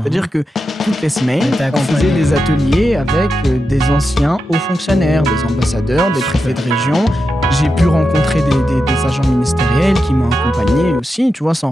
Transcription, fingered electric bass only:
2.24 2.37 E1 medium
2.38 2.73 F#1 medium
2.73 3.07 G#1 medium
3.09 3.44 G#1 medium
3.68 3.82 G#1 medium
3.82 4.16 B1 medium
4.90 5.59 C#2 loud
5.63 5.97 G#1 medium
7.07 7.63 B1 medium
7.80 8.14 E2 medium
8.16 8.50 B1 medium
8.52 8.86 C#2 medium
8.88 9.09 D#2 medium
9.47 9.60 E2 medium
9.61 9.95 C#2 medium
9.96 10.68 D#2 medium
10.68 10.99 C#2 loud

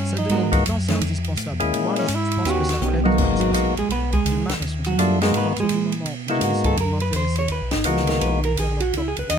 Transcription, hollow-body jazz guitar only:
0.30 0.51 G#3 medium
0.30 0.51 B3 medium
0.30 0.51 F#4 medium
0.30 0.51 A#4 medium
0.88 1.00 D#3 medium
0.88 1.01 A3 medium
0.88 1.01 C#4 medium
2.45 2.66 D#3 medium
2.45 2.66 B3 medium
2.45 2.66 C#4 medium
2.45 2.67 G4 medium
2.81 3.02 D#3 medium
2.81 3.02 B3 medium
2.81 3.03 C#4 medium
2.81 3.03 G4 medium
3.40 3.74 F#3 medium
3.40 3.74 F#4 medium
3.79 3.91 G#3 medium
3.79 3.91 G#4 medium
3.91 4.13 B3 medium
3.91 4.13 B4 medium
4.13 4.47 G#3 medium
4.13 4.47 G#4 medium
4.87 5.20 F#3 medium
4.87 5.19 F#4 medium
5.22 5.35 G#3 medium
5.22 5.35 G#4 medium
5.37 5.58 B3 medium
5.37 5.58 B4 medium
5.60 5.92 G#3 medium
5.60 5.92 G#4 medium
6.30 6.42 E4 medium
6.44 6.65 F#4 medium
6.66 6.78 A4 medium
6.81 7.01 A#4 medium
7.02 7.14 B4 medium
7.16 7.38 C5 medium
7.39 7.51 C#5 loud
7.52 7.73 B4 medium
7.73 7.88 D#4 medium
7.88 8.10 F#4 medium
8.09 8.22 A#4 medium
8.22 8.44 B4 medium
8.45 8.58 A#4 medium
8.60 8.81 G#4 medium
8.80 8.94 F#4 medium
8.98 9.08 E4 medium
9.08 9.19 G#4 medium
9.19 9.31 B4 medium
9.30 9.38 D#5 loud

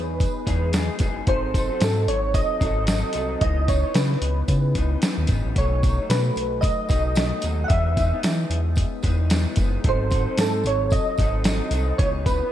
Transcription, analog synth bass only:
0.00 0.28 E2 medium
0.47 0.90 E2 loud
1.00 1.22 F#1 loud
1.27 1.70 G#1 loud
1.81 2.09 G#2 loud
2.07 2.42 G#1 medium
2.61 3.04 G#1 loud
3.15 3.36 C2 loud
3.41 3.84 C#2 loud
3.95 4.16 C#3 loud
4.21 4.43 C#2 medium
4.48 4.76 C#3 loud
4.75 4.97 C#2 loud
5.18 5.26 D#2 medium
5.29 5.42 G#1 medium
5.45 5.54 A1 medium
5.56 5.99 B1 loud
6.09 6.31 B2 loud
6.36 6.70 B1 medium
6.90 7.33 B1 loud
7.44 7.65 D#2 medium
7.70 8.13 E2 loud
8.24 8.45 E3 loud
8.50 8.84 E2 medium
9.03 9.46 E2 loud
9.57 9.79 F#1 loud
9.84 10.27 G#1 loud
10.37 10.65 G#2 loud
10.64 10.98 G#1 medium
11.19 11.61 G#1 loud
11.71 11.93 C2 loud
11.99 12.42 C#2 loud

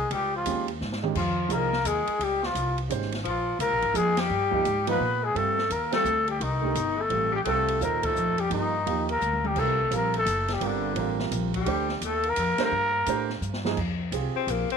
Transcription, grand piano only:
0.45 0.65 D#3 medium
0.45 0.66 G#3 soft
0.45 0.66 C#4 medium
0.45 0.66 G4 medium
1.02 1.14 D#3 medium
1.02 1.14 G#3 medium
1.02 1.15 C#4 medium
1.02 1.15 G4 medium
1.49 1.70 F3 medium
1.49 1.70 A#3 medium
1.49 1.70 D#4 medium
1.49 1.71 G#4 medium
2.89 3.10 G#3 medium
2.89 3.10 C#4 medium
2.89 3.11 G4 medium
2.89 3.11 C5 medium
3.94 4.15 F3 medium
3.94 4.15 A#3 medium
3.94 4.15 D#4 medium
3.94 4.16 G#4 medium
4.51 4.63 F3 medium
4.51 4.64 A#3 medium
4.51 4.64 D#4 medium
4.51 4.65 G4 medium
4.87 4.99 F3 medium
4.87 4.99 A#3 medium
4.87 5.00 D#4 medium
4.87 5.00 F4 medium
5.35 5.55 G3 medium
5.35 5.55 C4 medium
5.35 5.56 F4 medium
5.35 5.56 A4 medium
5.91 6.03 G3 medium
5.91 6.04 C4 medium
5.91 6.04 F4 medium
5.91 6.05 A4 medium
6.62 6.74 A3 medium
6.62 6.74 D4 medium
6.62 6.75 G4 medium
6.62 6.75 A#4 medium
7.09 7.30 G3 medium
7.09 7.31 C4 medium
7.09 7.31 F4 soft
7.09 7.31 A4 medium
7.45 7.80 G3 medium
7.45 7.80 C4 medium
7.45 7.80 F4 medium
7.45 7.81 A4 medium
7.81 8.34 A#2 medium
7.81 8.34 D#4 medium
7.81 8.35 A4 medium
7.81 8.35 C5 medium
8.50 8.71 F3 medium
8.50 8.71 A#3 medium
8.50 8.72 D#4 medium
8.50 8.72 G4 medium
8.86 9.07 F3 medium
8.86 9.07 A#3 medium
8.86 9.07 D#4 medium
8.86 9.08 G4 medium
9.55 9.76 G3 medium
9.55 9.77 C4 medium
9.55 9.77 F4 medium
9.55 9.77 A#4 medium
9.90 10.11 G3 medium
9.90 10.11 C4 medium
9.90 10.12 F4 medium
9.90 10.12 A#4 medium
10.61 10.94 G3 medium
10.61 10.95 C4 medium
10.61 10.95 F4 medium
10.61 10.96 A#4 medium
10.96 11.49 G3 medium
10.96 11.50 C4 medium
10.96 11.50 F4 medium
10.96 11.51 A#4 medium
11.66 11.87 A3 medium
11.66 11.87 D4 medium
11.66 11.87 G4 medium
11.66 11.88 C5 medium
12.59 12.71 A3 medium
12.59 12.71 D4 medium
12.59 12.71 G4 medium
12.59 12.71 C5 medium
13.07 13.28 A3 medium
13.07 13.28 D4 medium
13.07 13.28 G4 medium
13.07 13.29 C5 medium
13.64 13.76 F3 medium
13.64 13.77 A#3 medium
13.64 13.77 D#4 medium
13.64 13.77 G#4 medium
14.12 14.66 C4 medium
14.12 14.66 F4 medium
14.12 14.66 G4 medium
14.12 14.67 G#4 medium

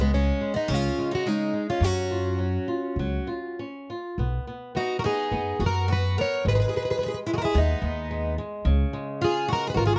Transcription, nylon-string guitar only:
0.00 0.12 C#3 medium
0.00 0.13 G#3 medium
0.13 0.40 C#3 soft
0.41 0.68 G#3 medium
0.70 1.25 C#3 medium
0.98 1.25 G#3 medium
1.26 1.52 C#3 medium
1.54 1.81 G#3 soft
1.82 2.37 F#3 medium
2.11 2.38 F4 soft
2.39 2.66 F#3 soft
2.68 2.96 F4 medium
2.99 3.28 F#3 medium
3.27 3.57 F4 soft
3.59 3.88 C#4 soft
3.90 4.18 F4 soft
4.19 4.46 B3 medium
4.47 4.74 B3 soft
4.75 5.03 B3 soft
5.05 5.31 B3 soft
5.32 5.59 B3 medium
5.60 5.88 B3 soft
5.89 6.17 B3 soft
6.18 6.45 B3 medium
6.46 6.72 G#3 medium
6.74 7.00 G#3 medium
7.01 7.25 G#3 medium
7.26 7.53 G#3 soft
7.54 7.81 G#3 medium
7.82 8.09 G#3 medium
8.11 8.37 G#3 medium
8.38 8.65 G#3 medium
8.65 9.98 C#3 medium
8.93 9.20 G#3 medium
9.21 9.48 F4 medium
9.48 9.75 G#3 medium
9.77 9.98 F4 medium

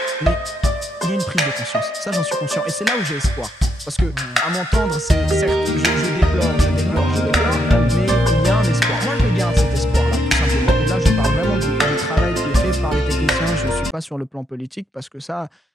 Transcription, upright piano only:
0.00 0.24 C5 medium
0.26 0.65 D#5 medium
0.64 1.02 D5 medium
1.01 1.36 C5 medium
1.37 1.76 D5 medium
1.75 2.13 D#5 medium
2.12 2.30 D5 medium
2.31 2.50 C5 medium
2.51 4.80 D5 medium
4.74 5.31 A#4 medium
5.31 5.82 G4 medium
5.86 6.20 A#4 medium
6.22 6.31 D#5 medium
6.60 6.68 D5 medium
6.97 7.31 C5 medium
7.34 7.72 A#4 medium
7.71 8.07 D5 medium
8.09 8.28 D5 medium
8.26 8.46 C5 medium
8.45 10.64 D5 medium
10.68 11.23 C5 medium
11.24 11.82 C5 medium
11.80 11.88 D5 medium
12.18 12.56 D#5 medium
12.55 13.31 D5 medium
13.29 13.37 C5 medium
13.66 13.91 A#4 medium

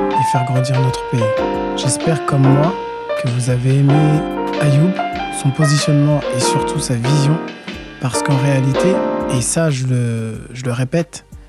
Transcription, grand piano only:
0.00 0.11 G#5 medium
0.13 0.32 A5 loud
0.35 0.53 F5 medium
0.55 0.74 D5 medium
0.76 1.17 A#4 medium
1.21 1.38 C5 medium
1.37 1.76 D3 medium
1.37 1.76 G3 soft
1.37 1.77 C4 soft
1.37 1.76 F4 medium
1.37 1.81 A#4 medium
1.83 2.01 D4 medium
2.04 2.44 F4 medium
2.44 2.61 D3 medium
2.44 2.61 G3 medium
2.44 2.62 C4 medium
2.44 2.62 F4 medium
2.44 2.64 A4 medium
2.68 3.07 A#4 medium
3.09 3.20 D5 medium
3.88 5.66 D3 medium
3.88 5.66 G3 medium
3.88 5.66 C4 medium
3.88 5.66 F4 medium
3.94 4.34 G5 medium
4.37 4.54 A#4 medium
4.57 4.97 D5 medium
4.99 5.16 F5 medium
5.19 5.59 G5 medium
5.61 5.79 D#5 medium
5.82 6.22 D5 medium
6.25 6.42 C5 medium
6.41 6.80 F3 medium
6.41 6.80 A#3 medium
6.41 6.81 D#4 medium
6.41 6.81 A4 medium
6.41 6.69 A#4 medium
7.04 7.43 C3 medium
7.04 7.43 F3 soft
7.04 7.43 A#3 medium
7.04 7.44 D#4 medium
8.14 8.71 D4 medium
8.14 8.71 A4 medium
8.14 8.71 A#4 medium
8.14 8.71 D5 medium
8.76 9.34 C4 medium
8.76 9.34 D#4 medium
8.76 9.34 G4 medium
8.76 9.34 C5 medium
8.93 9.32 A#2 medium
8.93 9.32 D#3 medium
8.93 9.33 A3 medium
8.93 9.32 D4 medium
9.56 9.60 D#3 medium
9.56 9.60 A3 soft
9.56 9.60 D4 soft

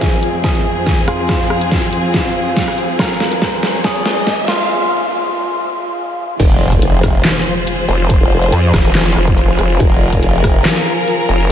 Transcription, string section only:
0.00 4.66 F2 medium
0.00 4.65 F3 medium
0.00 4.65 C4 medium
0.00 4.65 G#4 medium
6.40 11.51 F3 medium
6.40 11.51 F4 medium
6.40 11.51 G#4 medium
6.40 9.79 C5 medium
9.80 11.51 A#4 medium

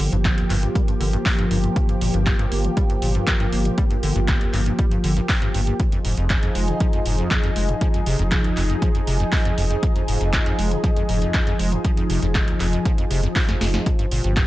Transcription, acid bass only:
0.00 0.10 D3 loud
0.13 0.17 G2 loud
0.25 0.39 G1 loud
0.38 0.45 G2 loud
0.50 0.57 G2 loud
0.63 0.70 G2 medium
0.75 0.82 G3 medium
0.88 0.95 G2 medium
1.00 1.11 D3 loud
1.13 1.17 G2 loud
1.26 1.30 G2 medium
1.39 1.45 G2 loud
1.51 1.58 G2 loud
1.64 1.71 G2 medium
1.76 1.80 G2 medium
1.89 1.96 G2 medium
2.01 2.12 A#2 medium
2.14 2.24 G2 medium
2.39 2.46 G2 loud
2.52 2.66 A#3 medium
2.65 2.71 D3 medium
2.77 2.84 G3 medium
2.90 2.97 G2 medium
3.02 3.13 A#2 medium
3.15 3.25 G2 medium
3.28 3.35 G2 medium
3.40 3.47 G2 loud
3.53 3.67 A#3 medium
3.65 3.72 G2 medium
3.78 3.85 G3 medium
3.91 3.97 G2 medium
4.03 4.14 D3 loud
4.16 4.20 G2 loud
4.28 4.43 G1 loud
4.41 4.48 G2 loud
4.53 4.60 G2 loud
4.66 4.73 G2 medium
4.79 4.86 G3 medium
4.92 4.98 G2 medium
5.04 5.15 D3 loud
5.17 5.21 G2 loud
5.29 5.33 G2 medium
5.42 5.49 G2 loud
5.54 5.61 G2 loud
5.67 5.74 G2 medium
5.80 5.84 F2 medium
5.93 5.99 F2 medium
6.05 6.15 G#2 medium
6.18 6.28 F2 medium
6.30 6.37 F2 medium
6.43 6.50 F2 loud
6.55 6.70 G#3 medium
6.68 6.75 C3 medium
6.81 6.88 F3 medium
6.93 7.00 F2 medium
7.06 7.16 G#2 medium
7.18 7.29 F2 medium
7.44 7.50 F2 loud
7.56 7.70 G#3 medium
7.69 7.76 F2 medium
7.81 7.88 F3 medium
7.94 8.01 F2 medium
8.07 8.17 C3 loud
8.19 8.23 F2 loud
8.32 8.46 F1 loud
8.44 8.51 F2 loud
8.57 8.64 F2 loud
8.70 8.77 F2 medium
8.82 8.89 F3 medium
8.95 9.02 F2 medium
9.07 9.18 C3 loud
9.20 9.24 F2 loud
9.32 9.37 F2 medium
9.45 9.52 F2 loud
9.58 9.65 F2 loud
9.70 9.77 F2 medium
9.83 9.87 F2 medium
9.96 10.03 F2 medium
10.08 10.19 G#2 medium
10.21 10.31 F2 medium
10.46 10.53 F2 loud
10.58 10.73 G#3 medium
10.71 10.78 C3 medium
10.84 10.91 F3 medium
10.96 11.03 F2 medium
11.09 11.20 G#2 medium
11.22 11.32 F2 medium
11.47 11.54 F2 loud
11.59 11.74 G#3 medium
11.72 11.79 F2 medium
11.85 11.92 F3 medium
11.97 12.04 F2 medium
12.10 12.20 C3 loud
12.22 12.27 F2 medium
12.35 12.49 F1 loud
12.48 12.55 F2 loud
12.60 12.67 F2 loud
12.73 12.80 F2 medium
12.85 12.92 F3 medium
12.98 13.05 F2 medium
13.11 13.21 C3 loud
13.23 13.28 F2 loud
13.36 13.40 F2 medium
13.49 13.56 F2 loud
13.61 13.68 F2 loud
13.74 13.81 F2 medium
13.86 13.91 G2 medium
13.99 14.06 G2 medium
14.12 14.22 A#2 medium
14.24 14.35 G2 medium
14.37 14.44 G2 medium

